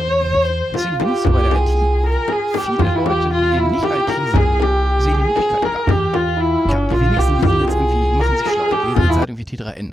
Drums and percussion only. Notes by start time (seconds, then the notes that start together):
0.50 tombak ka
0.74 tombak tek, frame drum
1.00 tombak tek, frame drum
1.25 frame drum, tombak dum
1.51 frame drum
2.03 tombak ka
2.28 tombak tek, frame drum
2.54 tombak tek, frame drum
2.79 frame drum, tombak dum
3.06 tombak tek, frame drum
3.58 tombak ka
3.83 tombak tek, frame drum
4.07 tombak tek, frame drum
4.34 tombak dum, frame drum
4.60 tombak tek, frame drum
5.11 tombak ka
5.36 tombak tek, frame drum
5.62 tombak tek, frame drum
5.87 tombak dum, frame drum
6.14 tombak tek, frame drum
6.90 tombak tek, frame drum
7.16 tombak tek, frame drum
7.42 frame drum, tombak dum
7.68 tombak tek, frame drum
8.21 tombak ka
8.46 tombak tek, frame drum
8.71 tombak tek, frame drum
8.96 frame drum, tombak dum